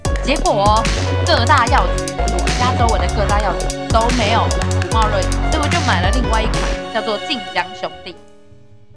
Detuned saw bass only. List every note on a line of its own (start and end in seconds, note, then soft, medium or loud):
0.66 0.95 G#1 loud
1.37 1.56 F#2 loud
1.78 1.96 F#1 medium
2.99 3.28 C#2 loud
3.90 4.19 G#1 loud
4.62 4.80 F#2 loud
5.02 5.21 F#1 loud
5.22 5.51 F#1 loud
5.63 6.02 F#2 loud
6.44 6.52 F#1 loud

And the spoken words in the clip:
结果哦，各大药局，我们家周围的各大药局都没有福茂热饮，所以我就买了另外一款叫做晋江兄弟。